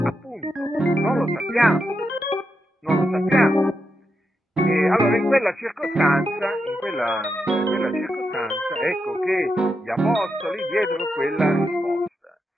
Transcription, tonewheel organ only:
0.00 0.10 D4 medium
0.00 0.10 G#4 medium
0.43 0.51 D#4 medium
0.55 0.67 C#4 medium
0.66 0.79 D4 medium
0.75 0.84 D#4 medium
0.86 0.93 F4 medium
0.97 1.08 G4 medium
1.07 1.20 A#3 medium
1.15 1.25 C#4 medium
1.28 1.35 F4 medium
1.40 1.51 G4 loud
1.49 1.62 A#3 medium
1.58 1.67 C#4 medium
1.70 1.77 F4 medium
1.81 1.92 G4 medium
1.89 2.03 G#4 medium
1.99 2.08 A#4 medium
2.10 2.18 C5 medium
2.22 2.34 C#5 medium
2.32 2.40 G4 medium
2.90 3.29 F#3 medium
2.90 3.28 F#4 medium
3.31 3.70 G3 medium
3.31 3.70 C#4 medium
3.31 3.70 D#4 medium
3.31 3.70 G4 loud
4.58 4.96 F#3 medium
4.58 4.96 F#4 medium
4.99 5.37 G#3 medium
4.99 5.38 C#4 medium
4.99 5.38 F4 medium
4.99 5.37 G#4 medium
5.83 5.96 E4 medium
6.00 6.24 F4 medium
6.26 6.39 G#4 medium
6.42 6.66 A#4 medium
6.67 6.80 B4 medium
6.82 7.07 C5 medium
7.08 7.21 C#5 loud
7.24 7.49 D#5 medium
7.50 7.63 C#5 medium
7.67 7.91 C5 medium
7.93 8.06 D#4 medium
8.09 8.33 F#4 medium
8.34 8.47 A#4 medium
8.50 8.74 C5 loud
8.76 8.89 A#4 loud
8.91 9.16 G#4 medium
9.15 9.67 F#4 loud
10.15 10.40 D#5 medium
10.40 10.54 C#5 loud
10.58 10.83 C5 medium
10.83 10.97 B4 loud
11.00 11.24 A#4 medium
11.23 11.38 G#4 loud
11.43 11.66 G4 medium
11.67 12.08 F4 loud

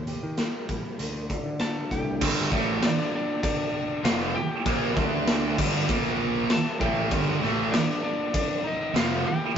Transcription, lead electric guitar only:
1.61 1.90 A4 medium
1.61 1.89 A5 medium
1.92 2.80 G4 medium
1.92 2.56 G5 medium
2.56 2.86 F#5 medium
2.85 3.13 D4 medium
2.85 3.13 D5 medium
3.15 3.43 D4 medium
3.15 3.42 D5 medium
3.43 4.01 D4 medium
3.43 4.01 D5 medium
4.05 4.34 F4 medium
4.05 4.35 F5 medium
4.34 5.54 G4 medium
4.34 5.54 G5 medium
6.51 6.79 A4 medium
6.51 6.80 A5 loud
6.80 7.68 G4 medium
6.80 7.75 G5 loud
7.72 8.01 D4 medium
7.72 8.03 D5 medium
8.03 8.31 D4 medium
8.03 8.35 D5 medium
8.34 8.62 D4 medium
8.34 8.66 D5 medium
8.64 8.93 D#4 medium
8.64 8.94 D#5 medium
8.95 9.23 F4 medium
8.95 9.27 F5 medium
9.25 9.57 G4 medium
9.25 9.57 G5 medium

